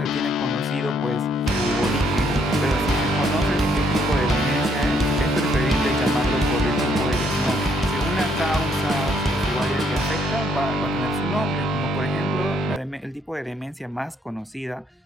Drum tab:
CC |--------|x-------|--------|--------|
HH |--------|--o-o-o-|o-o-o-o-|o-o-o-o-|
SD |--------|--o---o-|--o---o-|--o---o-|
BD |--------|o--ooo-o|o--ooo-o|o--ooo-o|

CC |--------|x-------|--------|x-------|
HH |o-o-o---|-ooooooo|oooooo--|--------|
SD |--o---oo|--o---o-|--o---oo|--------|
BD |o--ooo--|o--ooo--|o--ooo--|o-------|

CC |--------|
HH |--------|
SD |--------|
BD |--------|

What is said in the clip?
se tiene conocido pues su origen, pero si se conoce qué tipo de demencia es, es preferible llamarlo por el tipo de diagnóstico. Según la causa o su área que afecta, va, a tener su nombre, como por ejemplo el tipo de demencia más conocida